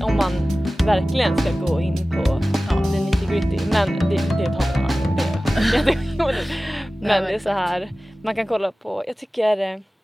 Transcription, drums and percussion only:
0.21 snare, closed hi-hat
0.50 closed hi-hat, low conga
0.65 snare, high conga
0.79 kick, closed hi-hat
1.08 closed hi-hat
1.38 snare, closed hi-hat
1.67 closed hi-hat
1.96 closed hi-hat
2.25 kick, closed hi-hat
2.41 snare
2.54 snare, closed hi-hat
2.70 kick
2.84 open hi-hat
3.13 kick, snare
3.28 high tom
3.42 kick
3.57 snare
3.71 snare
3.87 mid tom
4.00 mid tom
4.17 snare
4.30 mid tom
4.46 mid tom
4.60 snare
4.75 mid tom
4.89 snare
5.05 floor tom
5.18 snare
5.34 floor tom
5.47 snare, floor tom, open hi-hat

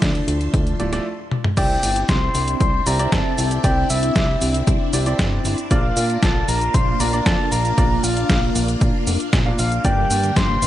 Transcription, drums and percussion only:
0.02 kick, snare, closed hi-hat
0.15 closed hi-hat
0.28 closed hi-hat
0.41 closed hi-hat
0.54 kick, closed hi-hat
0.67 closed hi-hat
0.80 closed hi-hat
0.93 snare, closed hi-hat
1.31 high tom
1.44 mid tom
1.57 kick, closed hi-hat, crash, cabasa
1.83 open hi-hat, cabasa
1.96 closed hi-hat, cabasa
2.09 kick, snare, closed hi-hat, cabasa
2.35 open hi-hat, cabasa
2.48 closed hi-hat, cabasa
2.61 kick, closed hi-hat, cabasa
2.87 open hi-hat, cabasa
2.99 closed hi-hat, cabasa
3.12 kick, snare, closed hi-hat, cabasa
3.38 open hi-hat, cabasa
3.51 closed hi-hat, cabasa
3.64 kick, closed hi-hat, cabasa
3.90 open hi-hat, cabasa
4.03 closed hi-hat, cabasa
4.16 kick, snare, closed hi-hat, cabasa
4.42 open hi-hat, cabasa
4.54 closed hi-hat, cabasa
4.67 kick, closed hi-hat, cabasa
4.93 open hi-hat, cabasa
5.06 closed hi-hat, cabasa
5.19 kick, snare, closed hi-hat, cabasa
5.45 open hi-hat, cabasa
5.58 closed hi-hat, cabasa
5.71 kick, closed hi-hat, cabasa
5.97 open hi-hat, cabasa
6.10 closed hi-hat, cabasa
6.23 kick, snare, closed hi-hat, cabasa
6.49 open hi-hat, cabasa
6.61 closed hi-hat, cabasa
6.74 kick, closed hi-hat, cabasa
7.00 open hi-hat, cabasa
7.13 closed hi-hat, cabasa
7.26 kick, snare, closed hi-hat, cabasa
7.52 open hi-hat, cabasa
7.65 closed hi-hat, cabasa
7.78 kick, closed hi-hat, cabasa
8.04 open hi-hat, cabasa
8.17 closed hi-hat, cabasa
8.29 kick, snare, closed hi-hat, cabasa
8.56 open hi-hat, cabasa
8.68 closed hi-hat, cabasa
8.81 kick, closed hi-hat, cabasa
9.07 open hi-hat, cabasa
9.20 closed hi-hat, cabasa
9.33 kick, snare, closed hi-hat, cabasa
9.59 open hi-hat, cabasa
9.72 closed hi-hat, cabasa
9.85 kick, closed hi-hat, cabasa
10.11 open hi-hat, cabasa
10.24 closed hi-hat, cabasa
10.36 kick, snare, closed hi-hat, cabasa
10.62 open hi-hat, cabasa

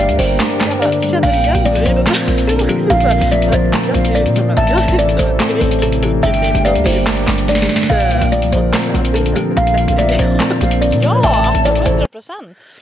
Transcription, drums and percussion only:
0.09 closed hi-hat
0.19 open hi-hat
0.40 snare, clap, closed hi-hat
0.50 closed hi-hat
0.61 snare, clap, closed hi-hat
0.71 closed hi-hat
0.82 closed hi-hat
0.92 closed hi-hat
1.02 closed hi-hat
1.23 closed hi-hat, crash
1.34 closed hi-hat
1.44 closed hi-hat
1.55 closed hi-hat
1.65 closed hi-hat
1.75 closed hi-hat
1.86 closed hi-hat
2.07 snare, clap, closed hi-hat
2.17 closed hi-hat
2.28 closed hi-hat
2.38 closed hi-hat
2.49 closed hi-hat
2.59 closed hi-hat
2.69 closed hi-hat
2.90 closed hi-hat
3.00 closed hi-hat
3.11 closed hi-hat
3.22 closed hi-hat
3.32 closed hi-hat
3.42 closed hi-hat
3.52 closed hi-hat
3.73 snare, clap, closed hi-hat
3.83 closed hi-hat
3.95 closed hi-hat
4.05 closed hi-hat
4.16 closed hi-hat
4.26 closed hi-hat
4.36 closed hi-hat
4.57 closed hi-hat
4.67 closed hi-hat
4.78 closed hi-hat
4.88 closed hi-hat
4.99 closed hi-hat
5.09 closed hi-hat
5.19 closed hi-hat
5.40 snare, clap, closed hi-hat
5.50 closed hi-hat
5.61 closed hi-hat
5.71 closed hi-hat
5.82 closed hi-hat
5.93 closed hi-hat
6.03 closed hi-hat
6.23 closed hi-hat
6.34 closed hi-hat
6.44 closed hi-hat
6.55 closed hi-hat
6.65 closed hi-hat
6.76 closed hi-hat
6.86 open hi-hat
7.07 snare, clap, closed hi-hat
7.17 closed hi-hat
7.27 snare, clap, closed hi-hat
7.38 closed hi-hat
7.48 snare, closed hi-hat
7.55 snare, closed hi-hat
7.62 snare
7.69 snare, closed hi-hat
7.76 snare
7.83 snare
7.90 crash
8.00 closed hi-hat
8.11 closed hi-hat
8.22 closed hi-hat
8.32 closed hi-hat
8.42 closed hi-hat
8.52 closed hi-hat
8.73 snare, clap, closed hi-hat
8.84 closed hi-hat
8.95 closed hi-hat
9.05 closed hi-hat
9.16 closed hi-hat
9.26 closed hi-hat
9.36 closed hi-hat
9.57 closed hi-hat
9.67 closed hi-hat
9.78 closed hi-hat
9.88 closed hi-hat
9.99 closed hi-hat
10.09 closed hi-hat
10.19 closed hi-hat
10.40 snare, clap, closed hi-hat
10.50 closed hi-hat
10.61 closed hi-hat
10.71 closed hi-hat
10.82 closed hi-hat
10.92 closed hi-hat
11.02 closed hi-hat
11.23 closed hi-hat
11.34 closed hi-hat
11.44 closed hi-hat
11.55 closed hi-hat
11.65 closed hi-hat
11.75 closed hi-hat
11.86 closed hi-hat

